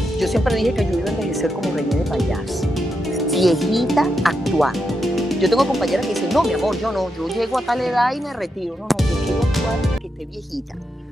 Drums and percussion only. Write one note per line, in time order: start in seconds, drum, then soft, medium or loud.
0.08 closed hi-hat medium
0.21 closed hi-hat medium
0.36 kick medium
0.36 closed hi-hat medium
0.50 snare medium
0.50 closed hi-hat medium
0.65 closed hi-hat soft
0.78 kick medium
0.78 closed hi-hat medium
0.93 closed hi-hat medium
1.07 snare medium
1.07 closed hi-hat medium
1.21 closed hi-hat soft
1.35 closed hi-hat medium
1.50 closed hi-hat soft
1.63 snare medium
1.63 closed hi-hat medium
1.78 closed hi-hat medium
1.91 kick loud
1.91 closed hi-hat medium
2.06 closed hi-hat medium
2.20 kick loud
2.20 snare medium
2.20 closed hi-hat medium
2.35 closed hi-hat medium
2.48 closed hi-hat medium
2.63 kick medium
2.63 closed hi-hat medium
2.76 snare medium
2.76 closed hi-hat loud
2.91 closed hi-hat soft
3.05 closed hi-hat medium
3.20 closed hi-hat medium
3.33 snare medium
3.33 closed hi-hat medium
3.48 closed hi-hat medium
3.61 snare medium
3.61 closed hi-hat medium
3.76 closed hi-hat soft
3.90 snare medium
3.90 closed hi-hat loud
4.04 closed hi-hat medium
4.18 kick loud
4.18 snare medium
4.18 closed hi-hat medium
4.33 closed hi-hat medium
4.46 kick loud
4.46 snare loud
4.46 closed hi-hat loud
4.61 closed hi-hat medium
4.74 snare loud
4.74 closed hi-hat medium
4.89 kick loud
4.89 closed hi-hat medium
5.03 snare loud
5.03 closed hi-hat loud
5.18 snare loud
5.18 closed hi-hat medium
5.31 kick medium
5.31 snare loud
5.31 closed hi-hat medium
5.46 snare loud
5.46 closed hi-hat medium
5.59 snare loud
5.59 closed hi-hat medium
5.74 snare loud
5.74 closed hi-hat medium
5.88 snare loud
5.88 closed hi-hat medium
6.03 snare loud
6.03 closed hi-hat soft
6.16 snare loud
6.16 closed hi-hat loud
6.31 snare loud
6.31 closed hi-hat medium
6.44 closed hi-hat medium
6.59 closed hi-hat medium
6.73 kick loud
6.73 snare medium
8.99 kick loud
8.99 closed hi-hat loud
8.99 crash loud
9.14 closed hi-hat medium
9.27 closed hi-hat medium
9.42 kick loud
9.42 closed hi-hat medium
9.55 snare loud
9.55 clap loud
9.55 closed hi-hat loud
9.71 closed hi-hat medium
9.84 kick medium
9.84 closed hi-hat medium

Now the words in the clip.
Yo siempre dije que yo iba a envejecer como René de Payas, viejita actuando. Yo tengo compañeras que dicen, no, mi amor, yo no, yo llego a tal edad y me retiro. No, no, yo quiero actuar hasta que esté viejita.